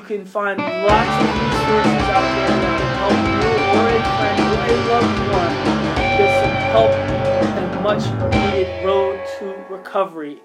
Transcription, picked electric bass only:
0.89 D2
1.05 D2
1.21 D2
1.36 D2
1.52 D2
1.68 D2
1.84 D2
2.00 C2
2.15 C2
2.31 C2
2.46 C2
2.63 C2
2.79 C2
2.94 C2
3.09 G2
3.42 G1
3.59 G1
3.74 G1
3.89 G1
4.05 G1
4.21 G1
4.36 D2
4.69 G1
4.85 G1
5.01 G1
5.17 G1
5.33 G1
5.49 G1
5.64 D2
5.97 G1
8.33 G1

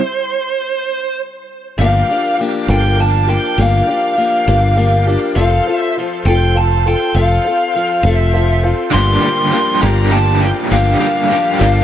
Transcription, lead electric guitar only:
Already playing: C5
1.79 F5
2.71 G5
3.00 A5
3.29 G5
3.62 F5
5.36 F5
5.76 E5
6.26 G5
6.57 A5
6.87 G5
7.16 F5
8.09 E5
8.93 C6
9.82 A#5
10.12 A5
10.41 G5
10.72 F5

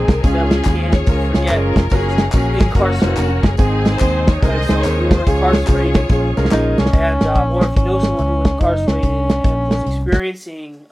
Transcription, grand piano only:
Already playing: G#3 C4 D#4 G#4
0.24 C#3 G#3 C#4 F4 G#4
0.67 G#3 C#4 F4 G#4
1.09 G#3 C#4 F4 A#4
1.34 G#3 C#4 F4 G#4
1.49 G#3 C#4 F4 A#4
1.92 A#3 C#4 F#4 A#4
2.33 A#3 C#4 F#4 A#4
2.76 A#3 C#4 F#4 A#4
3.02 A#3 C#4 F#4 C5
3.17 A#3 C#4 F#4 A#4
3.58 G#2 G#3 C4 D#4 G#4
4.01 G#3 C4 D#4 G#4
4.43 G#3 C4 D#4 A#4
4.69 G#3 C4 D#4 G#4
4.84 G#3 C4 D#4 A#4
5.27 C#3 G#3 C#4 F4 G#4
5.69 G#3 C#4 F4 G#4
6.11 G#3 C#4 F4 G#4
6.37 G#3 C#4 F4 A#4
6.52 G#3 C#4 F4 A#4

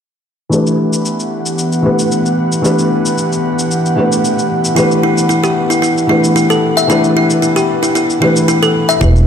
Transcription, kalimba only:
4.76 E4
5.03 E4
5.29 E4
5.44 G4
5.70 E4
5.82 E4
6.09 E4
6.36 E4
6.50 A4
6.77 E5
6.90 E4
7.17 E4
7.42 E4
7.56 G4
7.83 E4
7.95 E4
8.22 E4
8.48 E4
8.63 A4
8.89 E5
9.01 E4

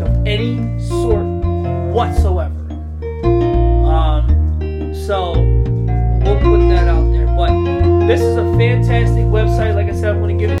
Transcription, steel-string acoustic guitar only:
Already playing: D4
0.06 A#2
0.37 D4
0.58 A#3
0.90 F4
1.10 F2
1.44 F4
1.64 C3
1.97 D3
2.16 D#3
2.70 D#4
3.02 A#4
3.23 A#2 F4
3.41 D#4
4.29 D#3
4.61 G4
4.81 D#4
5.13 A#4
5.35 A#2
5.88 D3
6.21 C3
6.25 C#4
6.42 A#2 F4
6.60 G#4
6.75 F4 A#4
6.94 D4
7.27 F4
7.47 F2 F4
7.65 C#4
7.83 F4
8.00 D4 G#4
8.20 A#4
8.54 A#2
8.87 F4
9.06 D4
9.40 F4
9.59 F2
10.11 G#2
10.44 G2
10.48 C#4

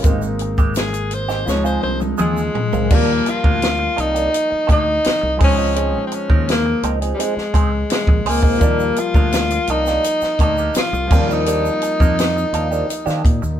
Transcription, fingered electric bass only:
0.04 G#1
1.47 C#2
1.83 C2
2.19 D#2
2.73 C#2
2.91 D#2
3.45 D2
3.98 C2
4.52 muted fingered electric bass stroke
4.69 D2
5.06 muted fingered electric bass stroke
5.23 C2
5.41 C#2
6.30 D#2
6.83 C#2
7.37 muted fingered electric bass stroke
7.55 C#2
8.08 A#1
8.25 C#2
8.62 D#2
9.14 D2
9.68 C2
10.22 muted fingered electric bass stroke
10.40 D2
10.93 C2
11.11 D#2
12.01 F2
12.53 D#2
13.07 D#3
13.25 A#2
13.43 D#2

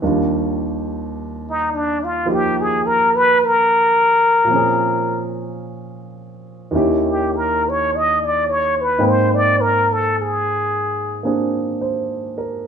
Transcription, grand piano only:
0.02 D#2 D#3 G3 D4 F4
2.25 F3 A#3 D#4 G4
4.44 A#2 F3
4.49 C4 C#4
4.55 G#4
6.71 D#2 D#3 C#4 E4
6.76 G4
8.98 G#2 G#3 A#3 C4 G5
11.23 A#3 C4 D4 G#4
11.81 C5
12.38 A#4

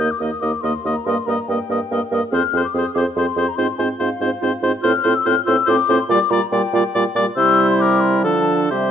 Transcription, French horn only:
0.20 A#3
0.42 A#3
0.63 A#3
0.85 A#3
1.07 A#3
1.27 A#3
1.48 A#3
1.69 A#3
1.91 A#3
2.12 A#3
2.32 C4
2.53 C4
2.75 C4
2.96 C4
3.17 C4
3.37 C4
3.58 C4
3.80 C4
4.01 C4
4.21 C4
4.43 C4
4.63 C4
4.84 C4
5.05 C4
5.26 C4
5.48 C4
5.70 C4
5.90 C4
6.11 G3
6.32 G3
6.53 G3
6.75 G3
6.95 G3
7.17 G3
7.38 G3
8.24 F3
8.71 G3

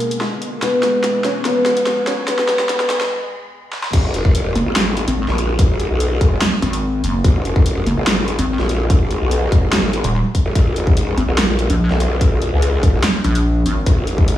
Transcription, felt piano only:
Already playing: A#3 A#4
0.62 B3 B4
1.24 C#4 C#5
1.45 B3 B4
2.07 C#4 C#5
2.28 B3 B4
2.69 B3 B4

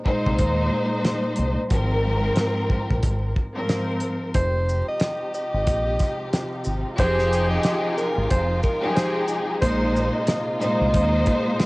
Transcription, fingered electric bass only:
0.27 C2
0.40 D#2
1.39 C2
1.71 G#1
2.91 A#1
3.04 G#1
4.35 F1
5.54 G#1
5.68 A#1
6.66 G#1
6.99 F1
8.18 G#1
8.31 F1
9.63 A#1
10.81 C2
10.95 D#2

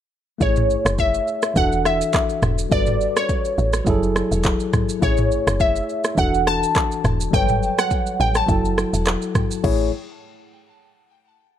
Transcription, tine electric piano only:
0.38 A3 E4 G#4
0.43 C#5
1.54 E3 D4 F#4
1.59 A4
2.69 G3 F#4 A4 B4
3.85 F#3 E4 G#4
3.90 A4
5.00 A3 E4 G#4
5.05 C#5
6.15 E3 D4 F#4
6.20 A4
7.31 F#3 G3 A4 B4
7.36 C#5
8.46 F#3 E4 F#4
8.51 A4
9.64 A3 E4 G#4 C#5

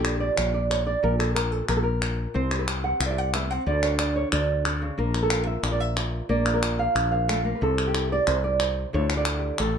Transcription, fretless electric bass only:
Already playing: A#1
0.38 A#1
1.04 A#1
1.69 A#1
2.35 C2
3.00 C2
3.67 D2
4.33 D2
4.98 A#1
5.63 A#1
6.29 A#1
6.95 A#1
7.62 C2
8.27 C2
8.94 D2
9.60 A1

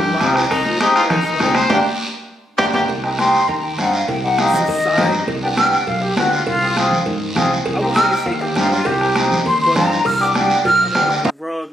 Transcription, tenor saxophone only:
Already playing: G4
0.50 D#4
0.65 D#4
0.80 G4
0.96 F4
1.10 D#4
1.25 D#4
1.55 C5
1.70 G4
2.58 G4
2.75 G4

